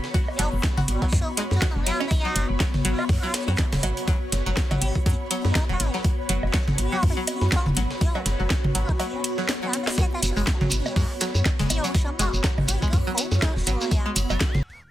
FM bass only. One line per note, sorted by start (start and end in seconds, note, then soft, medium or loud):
0.39 0.48 F#1 loud
0.53 0.60 F#1 medium
0.77 0.85 G#1 medium
0.88 0.97 G#1 medium
1.13 1.22 F#2 medium
1.51 1.58 F#2 medium
1.76 1.91 F#1 loud
2.36 2.45 F#1 loud
2.50 2.57 F#1 medium
2.74 2.81 G#1 medium
2.85 2.94 G#1 medium
3.09 3.19 F#2 medium
3.48 3.55 F#2 medium
3.73 3.80 E1 loud
3.83 3.93 G#1 loud
4.32 4.42 F#1 loud
4.46 4.54 F#1 medium
4.71 4.78 G#1 medium
4.82 4.91 G#1 medium
5.06 5.16 F#2 medium
5.45 5.52 F#2 medium
5.69 5.76 E1 loud
5.80 5.89 G#1 loud
6.29 6.39 F#1 loud
6.43 6.50 F#1 medium
6.68 6.75 G#1 medium
6.78 6.88 G#1 medium
7.03 7.12 F#2 medium
7.41 7.49 F#2 medium
7.66 7.73 E1 loud
7.77 7.86 G#1 loud
8.26 8.35 F#1 loud
8.40 8.47 F#1 medium
8.64 8.71 G#1 medium
8.75 8.84 G#1 medium
10.22 10.32 F#1 loud
10.36 10.44 F#1 medium
10.61 10.68 G#1 loud
10.72 10.81 G#1 medium
10.96 11.06 F#2 medium
11.35 11.42 F#2 medium
11.59 11.67 E1 loud
11.70 11.79 G#1 medium
12.19 12.29 F#1 loud
12.33 12.40 F#1 medium
12.58 12.65 G#1 medium
12.68 12.78 G#1 medium
12.93 13.02 F#2 medium
13.32 13.39 F#2 medium
13.56 13.63 E1 loud
13.67 13.76 G#1 loud
14.16 14.25 F#1 loud
14.30 14.37 F#1 medium
14.54 14.62 G#1 medium